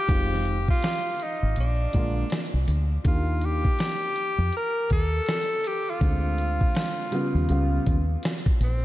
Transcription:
Already playing: G4
0.07 F1 D#3 G#3 C4 F4, kick, closed hi-hat
0.34 snare
0.45 closed hi-hat
0.68 F4, kick
0.82 snare, closed hi-hat
1.19 D#4, closed hi-hat
1.43 G#1
1.56 A#1 D4, closed hi-hat
1.93 A#1 D3 G#3 A#3 F4, kick, closed hi-hat
2.30 snare, closed hi-hat
2.53 C2
2.68 D2, closed hi-hat
3.04 D#2 D#3 A#3 D4 F4 G4, kick, closed hi-hat
3.41 G4, closed hi-hat
3.65 kick
3.79 snare, closed hi-hat
4.16 closed hi-hat
4.38 F2
4.52 closed hi-hat
4.57 A#4
4.90 D#2 A4, kick, closed hi-hat
5.26 snare, closed hi-hat
5.64 G4, closed hi-hat
5.90 F4
6.00 D2 D3 G#3 C4 F4, kick, closed hi-hat
6.38 closed hi-hat
6.61 kick
6.75 snare, closed hi-hat
7.11 C#3 G3 B3 F4, closed hi-hat
7.35 D#2
7.48 C#2 C#3 G3 B3 F4, closed hi-hat
7.87 D#2, kick, closed hi-hat
8.23 snare, closed hi-hat
8.46 kick
8.60 A#1 C4, closed hi-hat

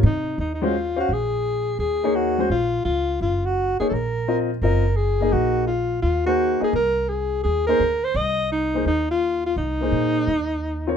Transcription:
0.03 C3 D#4
0.38 D#2 D#4
0.54 D#4
0.62 G#3 C#4 F4 F#4 C5
0.96 C#4 F#4 C5 F5
1.09 A#1
1.13 G#4
1.79 D#2 G#4
2.03 A#3 D#4 G#4 C#5
2.15 F#4
2.38 G#3 C#4 F#4 C5
2.50 A#1 F4
2.85 C#2 F4
3.21 F#1 F4
3.45 F#4
3.80 A#3 D#4 G#4 C#5, muted upright bass stroke
3.89 A#1 A4
3.94 A#4
4.28 C4 F4 A#4 D#5
4.62 F#1 C4 F4 A#4 D#5
4.96 G#4
5.21 A#3 D#4 G#4 D#5
5.32 A#1 F#4
5.67 F4
6.02 D#2 F4
6.26 A#3 D#4 F#4 G#4 C5
6.60 A#3 D#4 G#4 D#5, muted upright bass stroke
6.73 C2 A#4
7.08 G#4
7.43 D#2 G#4
7.66 A#3 D#4 G#4 A#4 C5
7.80 D2
8.04 C5
8.14 C2 D#5
8.52 D#4
8.74 A#3 D#4 G#4 C5
8.85 D#2 D#4
9.11 F4
9.46 F4
9.56 C2 D#4
9.81 A#3 D#4 G#4 C5
9.92 A#2
10.28 D#2
10.87 C4 F4 A#4 C#5

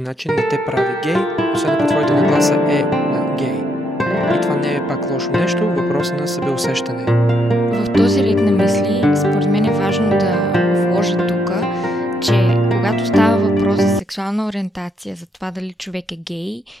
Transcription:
0.29 A#4
0.38 A4
0.77 G4
1.15 F4
1.38 E4
1.55 F4
1.68 E4
1.79 D4
1.90 E4
2.03 C3 F4
2.11 D3 E3
2.17 F3 G3
2.24 A3 A#3
2.32 C4 D4
2.92 C4
4.00 C5
4.06 F3
4.10 G3 A3
4.17 A#3 C4
4.23 D4
4.27 E4 F4
5.34 F3 C5
5.78 C5
5.99 F4 C5
6.42 C4
6.64 A#4
7.07 A#2
7.29 F5
7.50 A#3
7.73 E5
7.94 G2 D5
8.37 D5
8.59 G3 D5
9.03 D3
9.24 G4
9.67 A#3
9.89 D5
10.11 G3
10.33 C5
10.54 F3 C5
10.98 C5
11.19 F4 C5
11.62 C4
11.84 A#4
12.28 A#2
12.49 F5
12.71 A#3
12.92 E5
13.13 G2 D5
13.57 D5
13.78 G3 D5

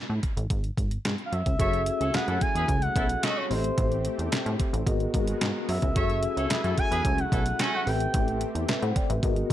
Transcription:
0.10 A2
0.23 kick, closed hi-hat
0.37 A1, closed hi-hat
0.50 G#1, kick, closed hi-hat
0.64 closed hi-hat
0.77 G#1, kick, closed hi-hat
0.91 closed hi-hat
1.05 G#2, snare, clap, closed hi-hat
1.18 closed hi-hat
1.26 F5
1.32 F#2 E5, closed hi-hat
1.46 C#2, kick, closed hi-hat
1.59 F#1 F#3 A3 C#4 E4 F#4 G#4 A4 C#5 E5 G#5, kick, closed hi-hat
1.73 closed hi-hat
1.86 closed hi-hat
2.00 C#2 C#4 A4 C#5, closed hi-hat
2.14 F#2 E4 G#4 B4 F#5, snare, clap, closed hi-hat
2.28 F#2 C#4 E4 A4, closed hi-hat
2.41 G#5, kick, closed hi-hat
2.55 E2 E4 G#4 B4, closed hi-hat
2.68 C#2, kick, closed hi-hat
2.82 F#5, closed hi-hat
2.96 B1 C#4 E4 A4, kick, closed hi-hat
3.09 closed hi-hat
3.23 A3 C#4 F#4 D#5, snare, clap, closed hi-hat
3.37 C#5
3.50 A1 A3 C4 G4 A4 C5 D#5, open hi-hat
3.58 E5
3.64 closed hi-hat
3.78 A1, kick, closed hi-hat
3.92 closed hi-hat
4.05 closed hi-hat
4.19 E2, closed hi-hat
4.32 A2, snare, clap, closed hi-hat
4.46 A2, closed hi-hat
4.60 kick, closed hi-hat
4.73 A1, closed hi-hat
4.86 G#1 G#3 B3 F#4 G#4 A#4 D#5, kick, closed hi-hat
5.00 closed hi-hat
5.14 G#1, kick, closed hi-hat
5.28 closed hi-hat
5.41 G#2, snare, clap, closed hi-hat
5.69 F#2 E5, open hi-hat
5.82 C#2, kick, closed hi-hat
5.95 F#1 F#3 A3 C#4 E4 F#4 G#4 A4 C#5 E5 G#5, kick, closed hi-hat
6.10 closed hi-hat
6.23 closed hi-hat
6.37 C#2 C#4 A4 C#5, closed hi-hat
6.50 F#2 E4 G#4 B4, snare, clap, closed hi-hat
6.64 F#2 C#4 E4 A4, closed hi-hat
6.78 G#5, kick, closed hi-hat
6.91 E2 E4 G#4 B4, closed hi-hat
7.05 C#2, kick, closed hi-hat
7.18 F#5, closed hi-hat
7.32 B1 C#4 E4 A4, kick, closed hi-hat
7.46 closed hi-hat
7.59 A3 C#4 F#4 G#5, snare, clap, closed hi-hat
7.74 F#5
7.86 A1 A3 C4 G4 A4 B4 E5 G5, open hi-hat
8.00 closed hi-hat
8.14 A1, kick, closed hi-hat
8.28 closed hi-hat
8.41 closed hi-hat
8.55 E2, closed hi-hat
8.69 A2 B4 E5, snare, clap, closed hi-hat
8.82 A2 C5 F#5, closed hi-hat
8.96 D5 G5, kick, closed hi-hat
9.10 A1 B4 E5, closed hi-hat
9.23 G#1 G#3 B3 F#4 G#4 A#4 D#5, kick, closed hi-hat
9.36 closed hi-hat

